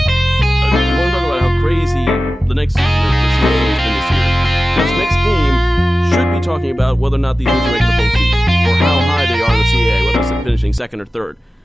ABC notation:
X:1
M:4/4
L:1/16
Q:1/4=89
K:Bb
V:1 name="Overdriven electric guitar"
c2 _A2 F8 z4 | [E_A]2 [EA]2 [EA]2 [CF]2 [CF]2 [CF]2 F4- | F8 z4 c _A F B | c _A F B c A F B B4 z4 |]
V:2 name="Clean electric guitar"
z4 [G,CEA]2 z6 [G,CEA]2 z2 | z4 [G,CEA]2 z6 [G,CEA]2 z2 | z4 [F,CD_A]2 z6 [F,CDA]2 z2 | z4 [F,CD_A]2 z6 [F,CDA]2 z2 |]
V:3 name="Fingered electric bass" clef=bass
F,,,2 C,,6 F,,,6 F,,,2 | F,,,2 C,,6 F,,,6 F,,,2 | B,,,2 F,,6 B,,,6 B,,,2 | B,,,2 F,,6 B,,,6 B,,,2 |]